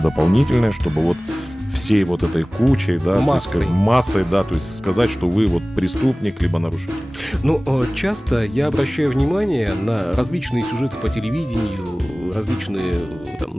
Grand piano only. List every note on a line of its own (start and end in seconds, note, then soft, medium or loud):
0.17 0.32 G#3 medium
0.17 0.32 B3 medium
0.17 0.32 C#4 medium
0.17 0.32 D4 medium
0.17 0.33 F#4 medium
2.51 3.10 G3 medium
2.51 3.11 B3 medium
2.51 3.11 C#4 medium
2.51 3.11 E4 medium
2.51 3.11 F#4 medium
3.45 3.59 G3 medium
3.45 3.59 B3 medium
3.45 3.59 C#4 medium
3.45 3.59 E4 medium
3.45 3.60 F#4 medium
4.06 4.35 G#3 medium
4.06 4.35 C4 medium
4.06 4.36 D4 medium
4.06 4.36 F4 medium
4.06 4.36 G4 medium
4.38 4.79 G3 medium
4.38 4.79 B3 medium
4.38 4.79 C#4 medium
4.38 4.79 E4 medium
4.38 4.80 F#4 medium
4.85 5.44 G3 medium
4.85 5.45 A3 medium
4.85 5.45 E4 medium
4.85 5.45 F#4 medium
4.85 5.44 B4 medium
8.11 8.70 A3 medium
8.11 8.70 B3 medium
8.11 8.71 C4 medium
8.11 8.71 E4 medium
8.11 8.71 F#4 medium
9.04 9.18 A3 medium
9.04 9.19 B3 medium
9.04 9.19 C4 medium
9.04 9.19 E4 medium
9.04 9.19 F#4 medium
9.66 9.95 A3 medium
9.66 9.95 B3 medium
9.66 9.95 C4 medium
9.66 9.96 E4 medium
9.66 9.96 A4 medium
10.92 11.05 A3 medium
10.92 11.05 B3 medium
10.92 11.05 C4 medium
10.92 11.06 E4 medium
10.92 11.06 F#4 medium
12.77 12.91 A3 medium
12.77 12.91 B3 medium
12.77 12.91 C4 medium
12.77 12.91 E4 medium
12.77 12.92 F#4 medium